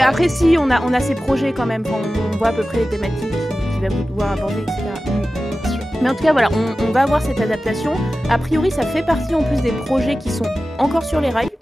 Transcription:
Already playing: upright bass A1
0.00 steel-string acoustic guitar D#5
0.11 upright bass B1, steel-string acoustic guitar B2 F#3 A3 D4 F#4 B4 D5
0.40 upright bass D2, steel-string acoustic guitar B2 F#3 A3 D4 F#4 B4
0.58 steel-string acoustic guitar A4
0.69 upright bass E2, steel-string acoustic guitar E3 B3 D4 G#4 B4
0.87 steel-string acoustic guitar B4
0.99 upright bass G#2, steel-string acoustic guitar E3 B3 D4 G#4 B4 C#5
1.17 steel-string acoustic guitar A4
1.28 upright bass A2, steel-string acoustic guitar C#3 E3 G3 A3 C#4 E4 G4 A4
1.56 upright bass B2, steel-string acoustic guitar C#3 E3 G3 A3 C#4 E4 G4 A4
1.85 upright bass C#3, steel-string acoustic guitar C#3 E3 G3 A3 C#4 E4 G4 A4 C#5
2.03 steel-string acoustic guitar D5
2.15 upright bass F#2, steel-string acoustic guitar C#3 E3 G3 A3 C#4 E4 G4 A4 B4
2.32 steel-string acoustic guitar C#5
2.43 upright bass E2, steel-string acoustic guitar E3 B3 D4 G#4 B4 D5
2.62 steel-string acoustic guitar C#5
2.73 upright bass C#2, steel-string acoustic guitar E3 B3 D4 G#4 B4
2.91 steel-string acoustic guitar A4
3.02 upright bass B1, steel-string acoustic guitar E3 B3 D4 G#4 B4
3.19 steel-string acoustic guitar A4, muted upright bass stroke
3.30 upright bass A1, steel-string acoustic guitar E3 B3 D4 G#4 B4
3.50 steel-string acoustic guitar D5
3.59 upright bass G#1, steel-string acoustic guitar E3 B3 D4 G#4 B4
3.88 upright bass B1, steel-string acoustic guitar E3 B3 D4 G#4 B4
4.17 upright bass F#1, steel-string acoustic guitar E3 B3 D4 G#4 B4 D5
4.37 steel-string acoustic guitar D#5
4.46 upright bass G#1, steel-string acoustic guitar E3 B3 D4 G#4 B4
4.50 steel-string acoustic guitar E5
4.68 steel-string acoustic guitar F#5
4.76 upright bass C#2, steel-string acoustic guitar C#3 G#3 B3 F4 G#4 F5
4.92 steel-string acoustic guitar F#5, muted upright bass stroke
5.04 upright bass B1, steel-string acoustic guitar C#3 G#3 B3 F4 G#4 D5
5.24 steel-string acoustic guitar C5
5.33 upright bass C#2, steel-string acoustic guitar C#3 G#3 B3 F4 G#4 C#5
5.52 steel-string acoustic guitar D5
5.63 upright bass D2, steel-string acoustic guitar C#3 G#3 B3 F4 G#4 F5
5.81 steel-string acoustic guitar F#5
5.92 upright bass F#2, steel-string acoustic guitar C#3 E3 F#3 A3 C#4 E4 F#4 A4 E5
6.09 steel-string acoustic guitar B4
6.20 upright bass E2, steel-string acoustic guitar C#3 E3 F#3 A3 C#4 E4 F#4 A4 A#4
6.38 steel-string acoustic guitar G#4
6.50 upright bass G#2, steel-string acoustic guitar C#3 E3 F#3 A3 C#4 E4 F#4 A4
6.67 steel-string acoustic guitar B4
6.78 upright bass F#2, steel-string acoustic guitar C#3 E3 F#3 A3 C#4 E4 F#4 A4 C#5
6.94 steel-string acoustic guitar D5
7.07 upright bass B1, steel-string acoustic guitar B2 F#3 A3 D#4 F#4 B4 D#5
7.25 steel-string acoustic guitar C#5
7.36 upright bass C#2, steel-string acoustic guitar B2 F#3 A3 D#4 F#4 B4
7.53 steel-string acoustic guitar A#4, muted upright bass stroke
7.64 upright bass D#2, steel-string acoustic guitar B2 F#3 A3 D#4 F#4 A4 B4
7.84 steel-string acoustic guitar A#4
7.94 upright bass B1, steel-string acoustic guitar B2 F#3 A3 D#4 F#4 B4
8.13 steel-string acoustic guitar C#5
8.23 upright bass E1, steel-string acoustic guitar E3 B3 D4 G#4 B4 D5
8.51 upright bass F#1, steel-string acoustic guitar E3 B3 D4 G#4 B4
8.71 steel-string acoustic guitar D5
8.81 upright bass G#1, steel-string acoustic guitar E3 B3 D4 G#4 B4 E5
9.10 upright bass A1, steel-string acoustic guitar E3 B3 D4 G#4 B4
9.29 steel-string acoustic guitar D#5
9.39 upright bass B1, steel-string acoustic guitar B2 F#3 A3 D#4 F#4 B4
9.58 steel-string acoustic guitar D5
9.68 upright bass C#2, steel-string acoustic guitar B2 F#3 A3 D#4 F#4 B4
9.86 steel-string acoustic guitar D#5
9.98 upright bass D#2, steel-string acoustic guitar B2 F#3 A3 D#4 F#4 B4
10.25 upright bass F#2, steel-string acoustic guitar B2 F#3 A3 D#4 F#4 B4
10.44 steel-string acoustic guitar D#5
10.54 upright bass E2, steel-string acoustic guitar E3 B3 D4 G#4 B4 E5
10.83 upright bass D2, steel-string acoustic guitar E3 B3 D4 G#4 B4
11.01 steel-string acoustic guitar D5
11.12 upright bass E2, steel-string acoustic guitar E3 B3 D4 G#4 B4
11.31 steel-string acoustic guitar B4
11.41 upright bass D2, steel-string acoustic guitar E3 B3 D4 G#4 B4

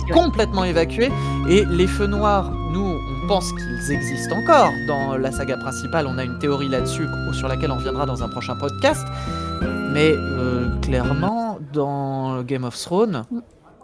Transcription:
Already playing: upright bass C2, nylon-string guitar F2 G#3 C4 G#4
0.03 tin whistle A#5 C6
0.38 nylon-string guitar A#2
0.72 nylon-string guitar C3
1.09 upright bass C#2, nylon-string guitar C#3 G#3 C#4 F4, tin whistle C#6
1.44 tin whistle F6
1.61 tin whistle G6
1.65 tin whistle F6
1.78 nylon-string guitar C#4, tin whistle E6
1.82 tin whistle F6
2.15 nylon-string guitar F4, tin whistle F6
2.19 tin whistle D#6
2.51 upright bass G#1, tin whistle C#6 D#6
2.85 tin whistle C#6
3.22 nylon-string guitar F3
3.57 tin whistle A#6
3.61 tin whistle G#6
3.91 upright bass A#1, nylon-string guitar A#2 A#3 C#4 F4, tin whistle A#6
4.08 tin whistle A#6 C7
4.25 tin whistle G#6 A#6
4.62 nylon-string guitar C#4, tin whistle C7
4.66 tin whistle A#6
5.00 nylon-string guitar F4
5.33 upright bass F2, tin whistle F6
6.06 nylon-string guitar F3
6.40 tin whistle E6
6.78 upright bass C2, nylon-string guitar C3 C4 E4 G4
6.93 tin whistle F6
7.47 nylon-string guitar E4, tin whistle E6
7.86 nylon-string guitar G4
8.18 upright bass G2, tin whistle E6
8.91 upright bass C2, pedal steel guitar G3, tin whistle G6
8.95 tin whistle E6
9.27 upright bass E2, nylon-string guitar E3
9.61 nylon-string guitar F2 F3 G#3 C4 G#4, upright bass F2, tin whistle G6
9.66 tin whistle F6
10.68 upright bass C2
11.03 upright bass C2, nylon-string guitar G#3 C4 G#4, tin whistle F6
11.20 tin whistle G6
11.25 tin whistle F6

